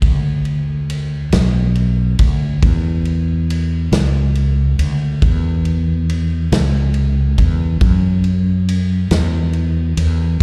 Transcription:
0.02 D2, kick, ride
0.45 ride
0.90 ride
1.32 B1, snare, ride
1.75 ride
2.19 D2, kick, ride
2.63 E2, kick, ride
3.05 ride
3.50 ride
3.92 C#2, snare, ride
4.35 ride
4.79 D2, ride
5.22 E2, kick, ride
5.65 ride
6.09 ride
6.52 C#2, snare, ride
6.94 ride
7.38 E2, kick, ride
7.81 F#2, kick, ride
8.24 ride
8.69 ride
9.11 E2, snare, ride
9.53 ride
9.97 E2, ride

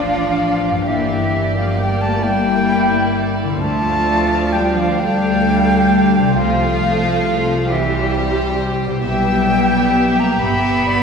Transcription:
Already playing: A1 F3 A#3 C4 D4 F4 C5 D5 F5
0.69 G2
0.74 A#3
0.78 D4
0.83 G4 D5
0.87 G1 E3 A#3 D5 E5
1.56 F3 F5
1.77 G3 G5
2.01 A3 A5
2.23 G3 E4 G5
3.44 D3 C4
3.53 A4
3.57 D5 A5
3.61 D2 F3 A3 D4 F5
4.53 G3 G5
4.75 F3 F5
4.99 G3 A3 F5 G5
6.18 C3
6.23 C4
6.27 G4
6.32 C2 G5
6.36 F3 A3 F4 C5 F5
7.70 E3 G3 G4 C5 E5
8.87 B2
8.91 E4
8.96 G4
9.00 E5 G5
9.05 B1 G3 B3 G4 E5
10.19 A#3 A#5
10.39 G1 B3 E5 B5
10.87 D5

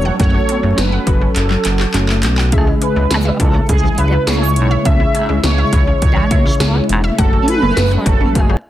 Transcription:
Already playing: E1 F#3 C#4 A4 C#5
0.05 F#5
0.20 F#1 A3 C#4 F#4 A4 C#5 F#5, kick, closed hi-hat
0.34 F#4
0.49 C#4, closed hi-hat
0.63 F#1 A3
0.78 F#1 F#3 B4, snare, closed hi-hat
0.92 F#5
1.07 F#1 F#4, kick, closed hi-hat
1.21 C#4
1.36 F#1 A4, clap, closed hi-hat
1.50 F#3, clap
1.65 F#1 F#5, clap, closed hi-hat
1.80 F#4, clap
1.94 F#1 A3 C#4 F#4 A4, clap, closed hi-hat
2.09 A3, clap
2.23 B1, clap, closed hi-hat
2.38 F#5, clap
2.52 C#2 C#3 G#3 C#4 E4 G#4 E5, kick, closed hi-hat
2.67 E4
2.82 C#4 B4, closed hi-hat
2.96 C#2 G#3
3.11 C#2 E3, snare, closed hi-hat
3.25 E5
3.40 C#2 E4 A4, kick, closed hi-hat
3.54 C#4
3.69 C#2 G#4, kick, closed hi-hat
3.83 E3
3.98 C#2 B4 E5, closed hi-hat
4.13 E4
4.27 C#2 G#3 C#4 E4 G#4 C#5, snare, closed hi-hat
4.42 G#3
4.56 B1, closed hi-hat
4.71 E5
4.85 C#2 G#3 C#4 E4 G#4 E5, kick, closed hi-hat
5.00 E4
5.14 C#4, closed hi-hat
5.29 C#2 G#3
5.44 C#2 E3 C#5, snare, closed hi-hat
5.58 E5
5.73 C#2 E4, kick, closed hi-hat
5.87 C#4
6.02 C#2 C#5, kick, closed hi-hat
6.16 E3
6.31 C#2 E5, kick, closed hi-hat
6.46 E4
6.60 C#2 G#3 C#4 E4 G#4, snare, closed hi-hat
6.75 G#3
6.89 E1, closed hi-hat
7.04 E5
7.18 F#1 F#3 A3 C#4 F#4 A4 F#5, kick, closed hi-hat
7.33 F#4
7.48 C#4 B4, closed hi-hat
7.62 F#1 A3
7.77 F#1 F#3, snare, closed hi-hat
7.91 F#5
8.06 F#1 F#4 A4, kick, closed hi-hat
8.21 C#4
8.35 F#1 G#4, kick, closed hi-hat
8.50 F#3

